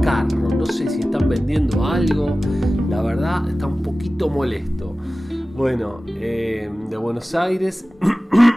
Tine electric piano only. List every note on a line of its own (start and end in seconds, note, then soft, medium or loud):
0.00 0.43 A3 loud
0.00 0.43 C4 medium
0.00 0.44 E4 medium
0.00 0.45 F4 loud
0.49 0.95 A3 medium
0.49 0.96 C4 medium
0.49 0.97 E4 medium
0.54 0.98 F4 medium
1.00 1.36 A3 medium
1.00 1.37 C4 medium
1.00 1.38 E4 medium
1.05 1.39 G4 medium
1.71 2.34 G3 medium
1.71 2.35 B3 medium
1.71 2.36 D4 medium
1.76 2.37 F4 medium
2.42 2.69 G3 medium
2.42 2.74 B3 medium
2.42 2.75 D4 medium
2.46 2.76 G4 medium
2.70 6.63 G3 medium
2.76 6.70 A#3 medium
2.82 6.76 D4 medium
2.89 6.82 F4 medium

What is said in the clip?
carro, no sé si están vendiendo algo, la verdad está un poquito molesto. Bueno, eh, de Buenos Aires,